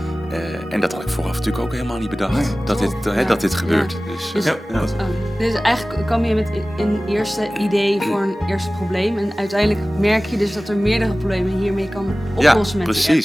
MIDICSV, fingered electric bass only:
0, 0, Header, 1, 2, 480
1, 0, Start_track
1, 0, Tempo, 815217
1, 1350, Time_signature, 6, 3, 24, 8
1, 7726, End_track
2, 0, Start_track
2, 0, Title_t, "Fingered electric bass"
2, 0, Program_c, 0, 33
2, 0, Note_on_c, 0, 39, 102
2, 601, Note_off_c, 0, 39, 0
2, 626, Note_on_c, 0, 34, 93
2, 1325, Note_off_c, 0, 34, 0
2, 1349, Note_on_c, 0, 34, 92
2, 2047, Note_off_c, 0, 34, 0
2, 2070, Note_on_c, 0, 41, 84
2, 2768, Note_off_c, 0, 41, 0
2, 2790, Note_on_c, 0, 32, 92
2, 3488, Note_off_c, 0, 32, 0
2, 3511, Note_on_c, 0, 39, 96
2, 4232, Note_off_c, 0, 39, 0
2, 4232, Note_on_c, 0, 34, 91
2, 4928, Note_off_c, 0, 34, 0
2, 4953, Note_on_c, 0, 41, 95
2, 5649, Note_off_c, 0, 41, 0
2, 5670, Note_on_c, 0, 39, 91
2, 6367, Note_off_c, 0, 39, 0
2, 6390, Note_on_c, 0, 34, 96
2, 7086, Note_off_c, 0, 34, 0
2, 7112, Note_on_c, 0, 30, 88
2, 7726, Note_off_c, 0, 30, 0
2, 7726, End_track
0, 0, End_of_file